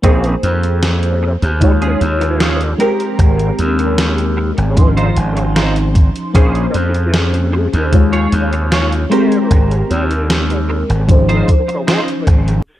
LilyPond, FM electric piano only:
\new Staff \with { instrumentName = "FM electric piano" } { \time 4/4 \key aes \major \tempo 4 = 76 <bes aes' c''>2 <aes ees' f' des''>4. <aes c' g' bes'>8~ | <aes c' g' bes'>2 <f des' ees' c'''>2 | <bes des' aes' c''>2 <aes ees' f' des''>4. <aes c' g' bes'>8~ | <aes c' g' bes'>2 <f des' ees' c''>2 | }